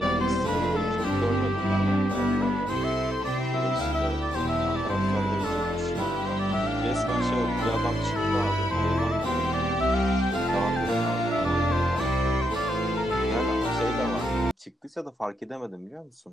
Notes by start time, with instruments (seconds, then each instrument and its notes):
Already playing: double bass section E1, harpsichord E2 C4 E4 G4, cello section E2, viola section G3, violin section C4 D5, oboe D5
0.18 viola section G3, violin section C4 C5, oboe C5
0.43 cello section F2, harpsichord A3 D4 F4, viola section A3, violin section B4
0.47 double bass section F1, harpsichord F2, violin section D4, oboe B4
0.73 viola section A3, violin section D4 A4, oboe A4
0.98 cello section G2, harpsichord C4 D4, viola section C4, violin section G4
1.02 double bass section G1, harpsichord G2, violin section D4, oboe G4
1.30 viola section C4, violin section D4
1.58 double bass section G1, cello section G2, harpsichord G2, viola section C4, violin section E4
1.86 viola section C4, violin section D4
2.10 harpsichord B3 D4
2.14 double bass section G1, harpsichord G2, cello section G2, viola section B3, violin section E4, oboe G4
2.42 viola section B3, violin section D4, oboe B4
2.67 double bass section C2, harpsichord C3 C4 E4, cello section C3, viola section C4, violin section A4 C6, oboe C5
2.84 oboe E5
3.11 oboe C5
3.24 double bass section C3, harpsichord C4, cello section C4, viola section E4, violin section G4 G5, oboe D5
3.53 oboe E5
3.77 harpsichord D2 B3 D4, double bass section D2, cello section D2
3.81 oboe F5
3.94 oboe E5
4.22 oboe D5
4.31 double bass section E1, harpsichord E2 C4 G4, cello section E2, viola section E4, violin section G4 A5, oboe C5
4.48 oboe E5
4.76 oboe D5
4.89 double bass section G1, harpsichord G2, cello section G2, viola section C4, violin section E4, oboe C5
5.16 oboe B4
5.39 harpsichord A3 D4 F4
5.44 double bass section F1, harpsichord F2, cello section F2, viola section D4, oboe A4, violin section A4
5.72 viola section F4
5.95 double bass section G1, harpsichord G2 D4 F4, cello section G2, viola section E4, violin section G4, oboe B4
6.00 violin section G5
6.26 oboe C5
6.39 oboe D5
6.53 double bass section A1, harpsichord A2, cello section A2, viola section D4, oboe E5
6.67 oboe F5
6.95 oboe E5
7.07 double bass section B1, harpsichord B2, cello section B2, viola section D4, violin section F4, oboe D5
7.21 oboe C5
7.48 oboe B4
7.57 harpsichord C4 E4
7.61 double bass section A1, harpsichord A2, cello section A2, violin section E4 C6, oboe A4
7.75 oboe C5
8.03 oboe B4
8.16 double bass section G1, harpsichord G2, cello section G2, viola section E4, oboe A4, violin section B5
8.43 oboe B4
8.71 double bass section F1, harpsichord F2, cello section F2, oboe C5, violin section A5
8.98 oboe D5
9.12 oboe E5
9.21 harpsichord A#3 C4 G4
9.25 double bass section E1, harpsichord E2, cello section E2, viola section C4, violin section G4 G5, oboe C5
9.53 oboe D5
9.80 harpsichord C2, cello section C2, double bass section C2, viola section C4, oboe E5, violin section G5
9.94 oboe F5
10.21 oboe G5
10.30 harpsichord A3 C4 F4
10.35 double bass section F1, harpsichord F2, cello section F2, viola section C4, violin section F4 A5, oboe F5
10.48 oboe A5
10.76 oboe G5
10.85 harpsichord A#3 D4 F4, violin section F4 A#5
10.90 double bass section A#1, harpsichord A#2, cello section A#2, viola section D4, oboe F5
11.31 oboe E5
11.44 double bass section F1, harpsichord F2, cello section F2, oboe D5, violin section A5
11.72 oboe C5
11.96 double bass section C2, harpsichord C3 C4 E4, cello section C3, violin section E4 G5, viola section E4, oboe D5
12.41 oboe C5
12.50 harpsichord A3 C4 F4, violin section A4
12.54 double bass section A1, harpsichord A2, cello section A2, viola section F4, oboe D5, violin section F5
12.69 oboe C5
12.97 oboe A#4
13.09 double bass section C2, harpsichord C3, cello section C3, viola section E4, oboe A4, violin section F5
13.37 oboe C5
13.61 double bass section A#1, harpsichord A#2 D4 G4, cello section A#2, oboe A#4, violin section G5
13.65 viola section D4, violin section G4
13.78 oboe A4
14.07 oboe G4
14.17 harpsichord A3 C4 F4
14.21 double bass section C2, harpsichord C3, cello section C3, viola section C4, violin section F4 A5, oboe A#4